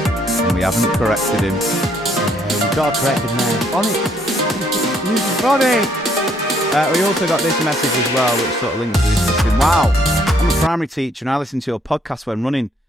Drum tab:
CC |----------------|----------------|----------------|----------------|
HH |xxoxxooxxxoxxxoo|-xoxxxoxxxoxxxox|xxoxxooxxxoxxxoo|xxoxxxoxxxoxxxox|
TB |----------------|xxxxx-xxx-xxxxxx|xxxxx-xxxxxxxxxx|xxxxx-xxx-xxxxxx|
CP |----------------|----------------|----------------|----------------|
SD |----------------|o--o--o-o-----o-|o-----o-o--o--o-|o-o-o-o-o-o-o-o-|
BD |o---o---o---o---|o---o---o---o---|o---o---o---o---|o---o---o---o---|

CC |----------------|x---------------|
HH |xxoxxoo-xxo-----|xxoxxxoxxxoxxxox|
TB |xxxxxxxxxxxx----|xxxxx-xxx-xxxxxx|
CP |----------------|----x-x-----x---|
SD |oooooooooooo----|----------------|
BD |o---o---o-------|o---o---o---o---|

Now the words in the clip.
and we haven't corrected him. yeah, you've got to correct him there. Phonics. Use your phonics. Uh, we also got this message as well, which sort of links to disgusting. Wow, I'm a primary teacher and I listen to your podcast when running.